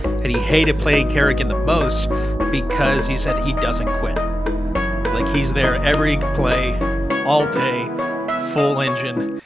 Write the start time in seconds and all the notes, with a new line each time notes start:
0.04 G#1 D#3 F#3 G#3 B3 D#4 F#4 B4 C#5
0.34 B4, cross-stick
0.49 G#3 D#4 F#4 B4 C#5
0.64 cross-stick
0.93 G#3 D#4 F#4 B4 D#5, cross-stick
1.22 G#3 D#4 F#4 B4 D#5
1.52 C#5
1.67 G#3 D#4 F#4 B4
1.81 D#5, cross-stick
2.10 G#3 D#4 F#4 B4 C#5
2.40 E1 E3 G#3 D#4 E4 B4 C#5
2.70 B4
2.85 G#3 D#4 E4 B4 C#5
2.99 cross-stick
3.28 D#5
3.57 D#5
3.87 C#5
4.16 D#5, cross-stick
4.46 G#3 D#4 E4 B4, cross-stick
4.75 F#1 C#3 F#3 A#3 C#4 E4 A#4 C#5
5.05 B4, cross-stick
5.20 F#3 C#4 E4 A#4 C#5
5.34 cross-stick
5.63 F#3 C#4 E4 A#4 D#5, cross-stick
5.93 F#3 C#4 E4 A#4 D#5
6.23 C#5
6.37 F#3 C#4 E4 A#4
6.51 D#5, cross-stick
6.81 F#3 C#4 E4 A#4 C#5
7.10 G#3 B3 C#4 E4 B4 C#5
7.40 A#4
7.55 G#3 C#4 E4 B4
7.99 C#5
8.28 E5
8.58 D#5
8.87 C#5
9.16 G#3 C#4 E4 B4